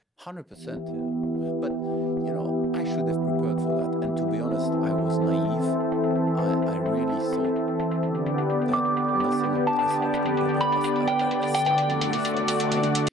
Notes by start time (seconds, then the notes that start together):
0.53 E3 B3 G4 E5, closed hi-hat
0.65 closed hi-hat
0.76 closed hi-hat
0.88 closed hi-hat
1.00 closed hi-hat
1.12 closed hi-hat
1.23 closed hi-hat
1.35 closed hi-hat
1.47 closed hi-hat
1.58 closed hi-hat
1.70 closed hi-hat
1.82 closed hi-hat
1.94 closed hi-hat
2.05 closed hi-hat
2.17 closed hi-hat
2.29 closed hi-hat
2.40 closed hi-hat
2.52 closed hi-hat
2.64 closed hi-hat
2.76 closed hi-hat
2.87 closed hi-hat
2.99 closed hi-hat
3.11 closed hi-hat
3.23 closed hi-hat
3.34 closed hi-hat
3.46 closed hi-hat
3.58 closed hi-hat
3.69 closed hi-hat
3.81 closed hi-hat
3.93 closed hi-hat
4.05 closed hi-hat
4.16 closed hi-hat
4.28 C4 A4, closed hi-hat
4.40 closed hi-hat
4.51 closed hi-hat
4.63 closed hi-hat
4.75 closed hi-hat
4.87 closed hi-hat
4.98 closed hi-hat
5.10 closed hi-hat
5.22 closed hi-hat
5.33 closed hi-hat
5.45 closed hi-hat
5.57 closed hi-hat
5.69 closed hi-hat
5.80 closed hi-hat
5.92 closed hi-hat
6.04 closed hi-hat
6.15 closed hi-hat
6.27 closed hi-hat
6.39 closed hi-hat
6.51 closed hi-hat
6.62 closed hi-hat
6.74 closed hi-hat
6.86 closed hi-hat
6.97 closed hi-hat
7.09 closed hi-hat
7.21 closed hi-hat
7.33 closed hi-hat
7.44 closed hi-hat
7.56 closed hi-hat
7.68 closed hi-hat
7.80 closed hi-hat
7.91 closed hi-hat
8.03 D3 B3 G4 D5, closed hi-hat
8.15 closed hi-hat
8.26 closed hi-hat
8.38 closed hi-hat
8.50 closed hi-hat
8.62 closed hi-hat
8.73 D6, closed hi-hat
8.85 closed hi-hat
8.97 closed hi-hat
9.08 closed hi-hat
9.20 closed hi-hat
9.32 closed hi-hat
9.44 closed hi-hat
9.55 closed hi-hat
9.67 A5, closed hi-hat
9.79 A5, closed hi-hat
9.90 closed hi-hat
10.02 closed hi-hat
10.14 closed hi-hat
10.26 closed hi-hat
10.37 closed hi-hat
10.49 closed hi-hat
10.61 B5, closed hi-hat
10.72 closed hi-hat
10.84 closed hi-hat
10.96 closed hi-hat
11.08 G5, closed hi-hat
11.19 closed hi-hat
11.31 closed hi-hat
11.43 closed hi-hat
11.54 G5, closed hi-hat
11.66 G5, closed hi-hat
11.78 A3 F#4, closed hi-hat
11.90 closed hi-hat
12.01 closed hi-hat
12.13 closed hi-hat
12.25 closed hi-hat
12.37 closed hi-hat
12.48 closed hi-hat
12.60 closed hi-hat
12.72 closed hi-hat
12.83 closed hi-hat
12.95 closed hi-hat